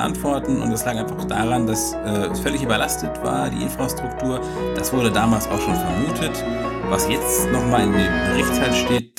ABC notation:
X:1
M:6/8
L:1/16
Q:3/8=107
K:B
V:1 name="Violin"
z12 | z12 | z12 | z12 |
B4 c6 g2 | f2 e2 c d e4 c2 | A4 B6 f2 | e2 d2 B c d4 B2 |]
V:2 name="Grand piano"
B,,,2 D2 B2 f2 d2 F2 | B,,,2 E2 c2 g2 e2 G2 | B,,,2 D2 B2 f2 d2 F2 | B,,,2 D2 B2 f2 d2 F2 |
B,,,2 D2 [FB]2 B,,,2 C2 [EG]2 | A,,,2 C2 A,,2 C2 A,,2 C2 | B,,,2 D2 F2 B,,,2 B,2 [EG]2 | B,,,2 B,2 F,,2 B,2 F,,2 B,2 |]
V:3 name="Cello"
z4 D,2 z4 D,2 | z4 E,2 z4 E,2 | z4 D,2 z4 D,2 | z4 D,2 z4 D,2 |
D6 E6 | F12- | F6 G2 E2 F2 | G6 F6 |]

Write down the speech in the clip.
Antworten und das lag einfach daran, dass äh, es völlig überlastet war, die Infrastruktur. Das wurde damals auch schon vermutet. Was jetzt nochmal in dem Bericht halt steht,